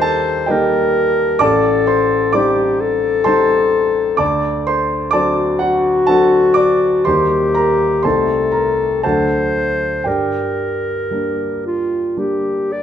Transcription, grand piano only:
0.00 1.45 D#2 medium
0.00 0.45 G3 soft
0.00 0.45 A#3 soft
0.00 0.49 D#4 medium
0.00 0.48 G4 medium
0.00 0.46 A4 medium
0.00 1.45 A#4 medium
0.00 0.48 D#5 medium
0.00 0.46 G5 loud
0.00 0.49 A5 loud
0.46 1.38 G3 medium
0.46 1.38 A#3 medium
0.46 1.38 D#4 medium
0.46 0.92 G4 medium
0.46 0.92 D#5 medium
0.46 0.95 G5 medium
1.39 2.31 A1 medium
1.39 1.84 D5 medium
1.39 1.84 A5 medium
1.39 1.87 D6 loud
1.87 2.30 C5 medium
1.87 2.34 C6 medium
2.33 3.23 G3 soft
2.33 3.23 C4 soft
2.33 3.23 D#4 soft
2.33 3.22 D5 medium
2.33 3.26 D6 medium
3.24 4.16 G3 soft
3.24 4.16 C4 soft
3.24 4.17 D#4 medium
3.24 4.16 C5 medium
3.24 4.15 A5 medium
3.24 4.19 C6 medium
4.17 5.11 D2 medium
4.17 4.63 D5 medium
4.17 4.63 A5 medium
4.17 4.66 D6 medium
4.67 5.11 C5 medium
4.67 5.14 C6 medium
5.11 6.04 F#3 soft
5.11 6.04 C4 soft
5.11 6.04 D4 soft
5.11 5.57 D5 medium
5.11 5.57 A5 medium
5.11 5.60 D6 loud
5.59 6.05 F#4 medium
5.59 6.07 F#5 medium
6.07 7.01 F#3 soft
6.07 7.01 C4 soft
6.07 7.02 D4 medium
6.07 6.53 A4 medium
6.07 6.53 F#5 medium
6.07 6.56 A5 medium
6.54 7.02 D5 medium
6.54 7.04 D6 medium
7.05 8.02 D#2 medium
7.05 8.01 G3 soft
7.05 8.01 A#3 soft
7.05 8.02 D#4 soft
7.05 7.52 C5 medium
7.05 7.54 C6 medium
7.55 8.01 A#4 medium
7.55 8.04 A#5 medium
8.03 9.01 C2 medium
8.03 9.00 A3 soft
8.03 9.00 D#4 soft
8.03 8.50 C5 medium
8.03 8.50 A5 medium
8.03 8.53 C6 medium
8.52 9.00 A#4 medium
8.52 9.02 A#5 medium
9.03 10.04 D2 soft
9.03 10.03 F#3 soft
9.03 10.03 A3 soft
9.03 10.04 D4 soft
9.03 10.03 A4 medium
9.03 10.03 F#5 medium
9.03 10.06 A5 medium
10.04 11.09 G2 soft
10.04 12.65 G4 soft
10.04 12.65 D5 soft
10.04 12.68 G5 medium
11.11 12.12 G3 soft
11.11 12.12 A#3 soft
11.11 12.12 D4 soft
12.17 12.83 G3 soft
12.17 12.83 A#3 soft
12.17 12.83 D4 soft

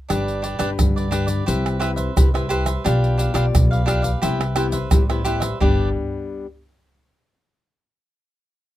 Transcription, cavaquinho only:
0.09 0.41 D4 medium
0.09 0.41 G4 medium
0.09 0.42 B4 medium
0.09 0.42 D5 medium
0.42 0.57 D4 soft
0.42 0.58 G4 soft
0.42 0.58 B4 medium
0.42 0.58 D5 medium
0.59 0.69 D4 medium
0.59 0.69 G4 medium
0.59 0.69 B4 medium
0.59 0.70 D5 medium
0.96 1.10 G4 soft
0.96 1.11 B4 soft
0.96 1.11 D5 soft
1.11 1.28 D4 medium
1.11 1.27 G4 medium
1.11 1.27 B4 medium
1.11 1.26 D5 medium
1.27 1.45 G4 soft
1.27 1.45 B4 soft
1.27 1.44 D5 soft
1.46 1.78 G4 medium
1.46 1.79 B4 medium
1.46 1.79 C5 medium
1.46 1.79 E5 medium
1.80 1.90 G4 medium
1.80 1.90 B4 medium
1.80 1.90 C5 medium
1.80 1.90 E5 medium
1.96 2.31 B4 soft
1.96 2.32 C5 soft
1.96 2.31 E5 soft
2.34 2.49 B4 soft
2.34 2.49 C5 soft
2.34 2.50 E5 soft
2.49 2.66 G4 medium
2.49 2.65 B4 medium
2.49 2.66 C5 medium
2.49 2.65 E5 medium
2.66 2.83 B4 soft
2.66 2.83 C5 soft
2.66 2.83 E5 soft
2.84 3.16 D4 medium
2.84 3.17 G4 medium
2.84 3.17 B4 medium
2.84 3.18 F5 medium
3.18 3.33 D4 soft
3.18 3.33 G4 soft
3.18 3.33 B4 medium
3.18 3.33 F5 medium
3.34 3.44 D4 medium
3.34 3.45 G4 medium
3.34 3.45 B4 medium
3.34 3.45 F5 medium
3.71 3.85 G4 soft
3.71 3.86 B4 soft
3.71 3.86 F5 medium
3.86 4.03 D4 medium
3.86 4.02 G4 medium
3.86 4.02 B4 medium
3.86 4.01 F5 medium
4.02 4.20 G4 soft
4.02 4.20 B4 soft
4.02 4.20 F5 medium
4.22 4.54 G4 medium
4.22 4.55 B4 medium
4.22 4.55 C5 medium
4.22 4.55 E5 medium
4.55 4.65 G4 medium
4.55 4.66 B4 medium
4.55 4.66 C5 medium
4.55 4.66 E5 medium
4.72 5.07 B4 soft
4.72 5.07 C5 soft
4.72 5.06 E5 soft
5.09 5.24 B4 soft
5.09 5.24 C5 soft
5.09 5.25 E5 soft
5.25 5.41 G4 medium
5.25 5.40 B4 medium
5.25 5.41 C5 medium
5.25 5.39 E5 medium
5.40 5.58 B4 soft
5.40 5.58 C5 soft
5.40 5.58 E5 medium
5.60 5.88 D4 medium
5.60 5.88 G4 medium
5.60 5.89 B4 medium
5.60 5.89 D5 medium

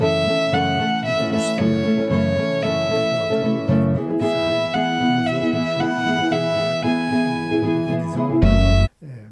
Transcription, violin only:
0.02 0.55 E5 medium
0.54 1.05 F#5 medium
1.05 1.30 E5 medium
1.33 1.60 E5 medium
1.58 2.10 C#5 medium
2.10 2.64 C#5 medium
2.63 3.68 E5 medium
4.22 4.76 E5 medium
4.74 5.28 F#5 medium
5.27 5.53 E5 medium
5.53 5.82 E5 medium
5.80 6.33 F#5 medium
6.32 6.84 E5 medium
6.85 7.86 G#5 medium
8.43 8.88 E5 loud

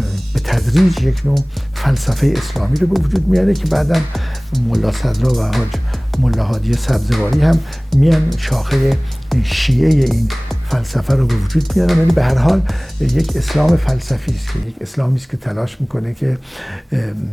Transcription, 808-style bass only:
0.00 1.55 G#1 medium
1.57 3.14 G#1 medium
3.16 4.73 G#1 medium
4.75 6.32 G#1 medium
6.33 7.91 G#1 medium
7.92 9.49 G#1 medium
9.51 11.08 G#1 medium
11.10 12.67 G#1 medium
12.69 14.26 G#1 medium
14.28 14.63 G#1 medium

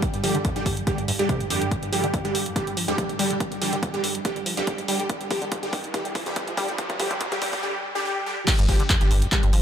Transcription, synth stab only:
0.24 0.35 D3 loud
0.24 0.35 G3 medium
0.24 0.35 G4 loud
0.56 0.67 D3 medium
0.56 0.67 G3 medium
0.56 0.67 G4 medium
0.87 0.99 D3 medium
0.87 0.99 G3 medium
0.87 0.99 G4 medium
1.19 1.37 D3 loud
1.19 1.37 G3 medium
1.19 1.37 G4 loud
1.50 1.62 D3 loud
1.50 1.62 G3 medium
1.50 1.62 G4 loud
1.92 2.04 D3 loud
1.92 2.04 G3 medium
1.92 2.04 G4 loud
2.25 2.35 D3 medium
2.25 2.35 G3 medium
2.25 2.36 G4 medium
2.56 2.68 D3 medium
2.56 2.68 G3 medium
2.56 2.68 G4 medium
2.88 3.06 D3 loud
2.88 3.06 G3 medium
2.88 3.06 G4 loud
3.19 3.31 D3 loud
3.19 3.31 G3 medium
3.19 3.31 G4 loud
3.61 3.73 D3 loud
3.61 3.73 G3 medium
3.61 3.73 G4 loud
3.94 4.05 D3 medium
3.94 4.04 G3 medium
3.94 4.04 G4 medium
4.25 4.37 D3 medium
4.25 4.37 G3 medium
4.25 4.37 G4 medium
4.57 4.75 D3 medium
4.57 4.75 G3 medium
4.57 4.75 G4 loud
4.88 5.00 D3 loud
4.88 5.00 G3 medium
4.88 5.00 G4 loud
5.31 5.42 D3 loud
5.31 5.42 G3 medium
5.31 5.42 G4 loud
5.63 5.74 D3 medium
5.63 5.74 G3 medium
5.63 5.74 G4 medium
5.94 6.06 D3 medium
5.94 6.06 G3 medium
5.94 6.06 G4 medium
6.26 6.44 D3 loud
6.26 6.44 G3 medium
6.26 6.44 G4 loud
6.57 6.69 D3 loud
6.57 6.69 G3 medium
6.57 6.69 G4 loud
6.99 7.11 D3 loud
6.99 7.11 G3 medium
6.99 7.11 G4 loud
7.32 7.43 D3 medium
7.32 7.43 G3 medium
7.32 7.43 G4 medium
7.63 7.75 D3 medium
7.63 7.75 G3 medium
7.63 7.75 G4 medium
7.95 8.04 D3 loud
7.95 8.04 G3 medium
7.95 8.04 G4 loud
8.05 8.23 D3 medium
8.05 8.23 G3 medium
8.05 8.23 G4 medium
8.26 8.38 D3 medium
8.26 8.38 G3 medium
8.26 8.38 G4 medium
8.69 8.80 D3 loud
8.69 8.80 G3 medium
8.69 8.80 G4 loud
9.01 9.12 D3 medium
9.01 9.12 G3 medium
9.01 9.12 G4 medium
9.32 9.44 D3 medium
9.32 9.44 G3 medium
9.32 9.44 G4 medium

